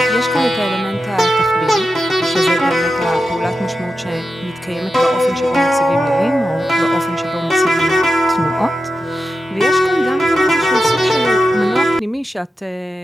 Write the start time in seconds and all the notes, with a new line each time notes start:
Already playing: E2 B2 E3 B3
0.35 E3
0.53 E3
0.93 B2
1.18 A4
1.55 E3
1.68 F#4
1.95 E4
2.10 F#4
2.20 E3 E4
2.35 F#4
2.47 E4
2.59 C#4
2.71 B3
2.81 E2
3.01 A3
3.43 B2
4.04 E3
4.67 E3
4.94 B3
5.31 E2
5.54 C#4
5.92 B2
5.97 D4
6.08 C#4
6.21 D4
6.33 C#4
6.54 E3
6.69 E4
7.16 E3
7.50 F#4
7.67 E4
7.79 E2 E4
7.89 F#4
8.03 E4
8.40 B2
9.01 E3
9.61 E3 F#4
10.20 E4
10.27 E2
10.36 F#4
10.49 E4
10.63 F#4
10.74 A4
10.85 B2 A4
10.97 F#4
11.10 A4
11.25 F#4
11.51 E3
11.75 E4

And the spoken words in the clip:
יש כאן את האלמנט התחבירי, שזה באמת הפעולת משמעות שמתקיימת באופן שבו מציבים מילים, או באופן שבו מציבים תנועות, ויש כאן גם כן איזשהו סוג של מנוע פנימי שאת